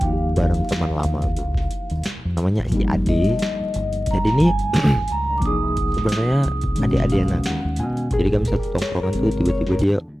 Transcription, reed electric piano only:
0.00 2.66 F3 medium
0.00 2.68 A#3 medium
0.05 2.69 D#4 medium
0.05 0.12 F#4 medium
0.13 2.73 G4 medium
2.69 5.36 F3 medium
2.69 5.38 A#3 medium
2.74 5.40 G3 medium
2.74 5.39 D#4 medium
5.40 6.73 F3 medium
5.40 6.74 A#3 medium
5.45 5.50 D4 soft
5.45 6.76 G#4 medium
5.51 6.79 D#4 medium
6.75 8.08 D#3 medium
6.75 8.09 G#3 medium
6.80 8.10 C#4 medium
6.80 8.12 F#4 medium
7.12 7.43 F5 medium
7.46 7.77 F#5 medium
7.80 8.10 G#5 medium
8.14 8.47 G#4 medium
8.48 8.62 A#4 medium
8.82 9.03 C#5 medium
9.03 9.23 A#4 medium
9.14 9.59 C#3 medium
9.14 9.60 G#3 soft
9.14 9.60 C4 medium
9.26 9.36 A#4 medium
9.49 9.59 C#5 medium
9.72 9.84 A#4 medium

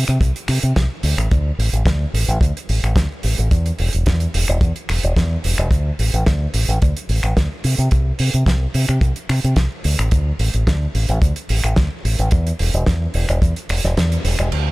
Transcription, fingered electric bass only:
0.09 0.17 C3 medium
0.21 0.31 C2 loud
0.49 0.58 C3 medium
0.63 0.72 C3 medium
0.77 0.86 C2 medium
1.03 1.13 D2 medium
1.18 1.27 A1 loud
1.32 1.50 D2 loud
1.59 1.68 A1 medium
1.73 1.82 A1 medium
1.86 2.05 D2 medium
2.14 2.23 A1 medium
2.28 2.37 A1 loud
2.41 2.51 D2 loud
2.69 2.79 A1 medium
2.83 2.92 A1 medium
2.96 3.06 D2 medium
3.24 3.34 A1 medium
3.39 3.47 A1 loud
3.51 3.70 E2 medium
3.79 3.89 E1 medium
3.94 4.02 E1 medium
4.07 4.25 E2 medium
4.34 4.44 E1 medium
4.49 4.57 E1 medium
4.61 4.71 E2 loud
4.89 4.99 E1 medium
5.04 5.12 E1 medium
5.17 5.35 E2 medium
5.44 5.54 E1 medium
5.59 5.67 E1 medium
5.71 5.90 D2 medium
5.99 6.09 A1 medium
6.14 6.22 A1 medium
6.27 6.46 D2 medium
6.54 6.64 A1 medium
6.68 6.77 A1 medium
6.83 6.92 D2 loud
7.09 7.19 A1 medium
7.24 7.32 A1 medium
7.37 7.46 D2 medium
7.64 7.74 C3 medium
7.79 7.87 C3 loud
7.92 8.11 C2 medium
8.20 8.29 C3 medium
8.34 8.43 C3 medium
8.47 8.65 C2 medium
8.75 8.84 C3 medium
8.89 8.98 C3 loud
9.01 9.11 C2 loud
9.29 9.39 C3 medium
9.44 9.53 C3 medium
9.57 9.66 C2 medium
9.85 9.94 D2 medium
9.99 10.08 A1 loud
10.12 10.31 D2 loud
10.39 10.49 A1 medium
10.54 10.63 A1 medium
10.67 10.86 D2 medium
10.95 11.04 A1 medium
11.09 11.18 A1 loud
11.22 11.31 D2 loud
11.50 11.59 A1 medium
11.64 11.73 A1 medium
11.78 11.87 D2 medium
12.05 12.14 A1 medium
12.19 12.28 A1 loud
12.32 12.51 E2 loud
12.60 12.69 E1 medium
12.74 12.83 E1 medium
12.87 13.06 E2 medium
13.15 13.24 E1 medium
13.29 13.38 E1 loud
13.42 13.52 E2 loud
13.70 13.79 E1 medium
13.84 13.93 E1 medium
13.97 14.16 E2 medium
14.24 14.34 E1 medium
14.39 14.48 E1 loud
14.52 14.72 D2 medium

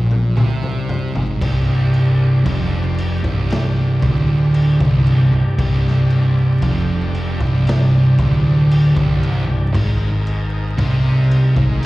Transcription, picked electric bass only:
0.00 0.32 A#1 medium
0.37 1.11 C2 loud
1.15 1.39 G#1 medium
1.41 2.41 C1 loud
2.46 3.20 F1 medium
3.24 3.98 C1 loud
4.02 4.76 D1 medium
4.80 5.28 C1 medium
5.31 5.56 C1 medium
5.58 6.58 C1 loud
6.62 7.36 F1 loud
7.41 8.14 C1 loud
8.18 8.92 D1 loud
8.96 9.44 C1 medium
9.47 9.72 C1 medium
9.74 10.74 G#1 loud
10.78 11.52 C2 loud
11.56 11.85 G#1 loud

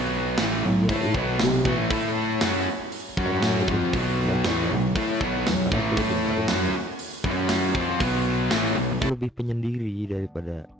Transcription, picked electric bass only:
0.00 0.35 B1 medium
0.39 0.62 A1 medium
0.64 0.88 B1 medium
0.90 1.13 A2 medium
1.15 1.38 B1 medium
1.41 1.64 B1 medium
1.65 1.89 A1 medium
1.91 2.38 A2 medium
2.42 2.66 F#2 medium
3.18 3.65 F#2 medium
3.69 3.93 F2 medium
3.94 4.41 B1 medium
4.46 4.69 A1 medium
4.71 4.94 B1 medium
4.96 5.20 A2 medium
5.21 5.45 B1 medium
5.47 5.71 B1 medium
5.72 5.96 A1 medium
5.98 6.45 A2 medium
6.49 6.72 F#2 medium
7.24 7.72 F#2 medium
7.75 7.99 F2 medium
8.01 8.48 B1 medium
8.52 8.75 A1 medium
8.77 9.01 B1 medium
9.02 9.10 A2 medium

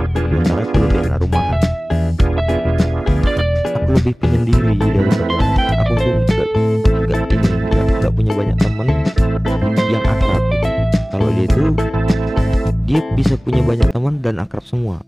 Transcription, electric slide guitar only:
0.00 0.14 D5 loud
1.36 1.49 G#5 loud
1.53 2.07 E5 medium
2.38 3.21 E5 medium
3.27 3.38 D5 medium
3.39 3.94 D5 loud
5.30 5.41 C6 medium
5.41 5.56 A5 medium
5.58 5.70 G5 medium
5.72 5.86 E5 loud
5.86 5.98 D5 medium
6.00 6.27 C5 medium
6.31 7.99 A4 loud
9.78 9.93 C5 loud
9.94 10.21 C5 medium
10.22 10.50 C5 medium
10.51 10.63 D5 medium
10.65 11.20 E5 medium

